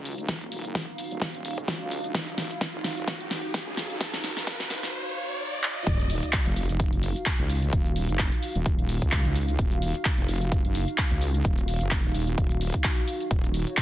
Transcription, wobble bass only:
0.00 0.27 C#2 loud
0.29 0.63 D#1 medium
0.65 0.86 F#1 loud
1.11 1.56 D#1 medium
1.58 1.79 C#2 medium
1.81 2.13 C#2 loud
2.15 2.49 D#1 loud
2.74 3.18 F1 medium
3.21 3.42 F#1 loud
3.67 3.99 C#2 loud
4.01 4.35 D#1 medium
4.37 4.58 F#1 loud
4.60 4.81 F#1 loud
4.83 4.94 D#1 loud
5.87 6.21 D#1 loud
6.46 6.91 F1 loud
6.93 7.14 F#1 medium
7.39 7.71 C#2 loud
7.73 8.07 D#1 loud
8.09 8.30 F#1 loud
8.55 9.00 D#1 medium
9.02 9.23 C#2 loud
9.25 9.57 C#2 loud
9.59 9.93 D#1 loud
10.18 10.63 F1 medium
10.65 10.86 F#1 loud
11.11 11.43 C#2 loud
11.45 11.79 D#1 loud
11.81 12.02 F#1 loud
12.04 12.13 D#1 loud
12.15 12.36 D#1 loud
12.38 12.72 D#1 loud
13.31 13.65 D#1 loud

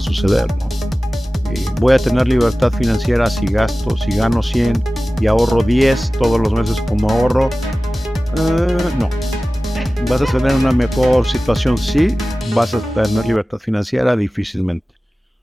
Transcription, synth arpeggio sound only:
0.07 0.09 G#3 medium
0.18 0.24 G#3 loud
0.39 0.43 G#4 loud
0.49 0.53 D4 loud
0.71 0.73 G#3 medium
0.82 0.87 G#3 loud
1.03 1.07 G#4 loud
1.13 1.17 D4 loud
1.34 1.37 G#3 medium
1.45 1.51 G#3 loud
1.67 1.71 G#4 loud
1.77 1.81 D4 loud
1.98 2.01 G#3 medium
2.09 2.15 G#3 loud
2.31 2.34 G#4 loud
2.41 2.45 D4 loud
2.62 2.65 G#3 medium
2.73 2.79 G#3 loud
2.94 2.98 G#4 loud
3.05 3.09 D4 medium
3.26 3.28 G#3 medium
3.37 3.43 G#3 loud
3.58 3.62 G#4 loud
3.69 3.73 D4 loud
3.90 3.92 G#3 medium
4.01 4.07 G#3 loud
4.22 4.26 G#4 loud
4.32 4.36 D4 loud
4.54 4.56 G#3 medium
4.65 4.70 G#3 loud
4.86 4.90 G#4 loud
4.96 5.00 D4 loud
5.17 5.22 G#3 medium
5.28 5.34 G#4 medium
5.50 5.52 A3 medium
5.60 5.64 D4 loud
5.81 5.84 G#3 medium
5.92 5.98 G#3 loud
6.13 6.17 G#4 loud
6.24 6.28 D4 loud
6.45 6.48 G#3 medium
6.56 6.62 G#3 loud
6.77 6.81 G#4 loud
6.88 6.92 D4 loud
7.09 7.11 G#3 medium
7.20 7.26 G#3 loud
7.41 7.45 G#4 loud
7.51 7.56 D4 loud
7.73 7.75 G#3 medium
7.84 7.90 G#3 loud
8.05 8.09 G#4 loud
8.15 8.19 D4 loud
8.37 8.39 G#3 medium
8.48 8.53 G#3 loud
8.69 8.73 G#4 loud
8.79 8.83 D4 loud
9.00 9.03 G#3 medium
9.11 9.17 G#3 loud
9.33 9.37 G#4 loud
9.43 9.47 D4 loud
9.64 9.67 G#3 medium
9.75 9.81 G#3 loud
9.96 10.00 G#4 loud
10.07 10.11 D4 medium
10.28 10.31 G#3 medium
10.39 10.45 G#3 loud
10.60 10.64 G#4 loud
10.71 10.75 D4 loud
10.92 10.94 G#3 medium
11.03 11.09 G#3 loud
11.24 11.28 G#4 loud
11.34 11.39 D4 loud
11.56 11.58 G#3 medium
11.67 11.73 G#3 loud
11.88 11.90 G#3 medium
11.98 12.02 G#3 medium
12.20 12.24 G#3 loud
12.30 12.34 G#3 medium
12.41 12.43 G#3 medium
12.52 12.58 G#3 loud
12.73 12.77 G#4 loud
12.83 12.88 D4 loud
13.05 13.07 G#3 medium
13.16 13.21 G#3 loud

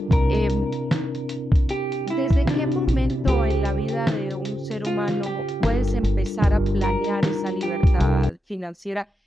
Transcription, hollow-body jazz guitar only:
0.13 1.66 A#4 loud
1.70 2.05 G4 medium
2.10 2.45 E4 medium
2.50 2.84 D4 medium
3.29 4.81 G4 loud
4.87 5.21 F4 medium
5.26 5.84 G4 medium
6.84 7.58 A#4 medium
7.63 8.29 G4 medium

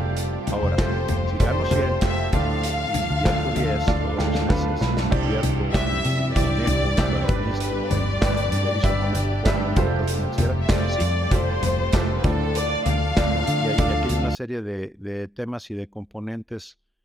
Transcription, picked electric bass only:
0.00 0.36 F1 medium
0.63 0.76 F1 medium
0.79 1.04 F1 medium
1.10 1.35 F1 loud
1.40 1.66 F1 medium
1.71 1.97 F1 medium
2.02 2.28 F1 medium
2.33 2.84 D2 medium
3.11 3.23 D2 medium
3.26 3.51 D2 medium
3.57 3.82 D2 loud
3.88 4.13 D2 medium
4.19 4.45 D2 medium
4.50 4.76 D2 medium
4.81 5.06 B1 medium
5.12 5.38 C2 medium
5.43 5.68 C2 medium
5.74 6.00 C2 medium
6.05 6.31 C3 loud
6.36 6.61 C2 medium
6.67 6.92 C2 medium
6.98 7.23 C2 medium
7.29 7.80 G1 medium
7.91 8.16 G1 medium
8.22 8.47 G1 medium
8.52 8.78 G2 loud
8.84 9.09 G1 medium
9.15 9.40 G1 medium
9.46 9.71 G1 medium
9.77 10.27 F1 medium
10.39 10.64 F1 medium
10.70 10.95 F1 medium
11.01 11.26 F2 medium
11.32 11.57 F1 loud
11.63 11.88 F1 medium
11.94 12.19 F1 medium
12.25 12.75 D2 medium
12.86 13.11 D2 medium
13.17 13.42 D2 medium
13.48 13.73 D3 loud
13.79 14.04 D2 loud
14.10 14.35 D2 medium

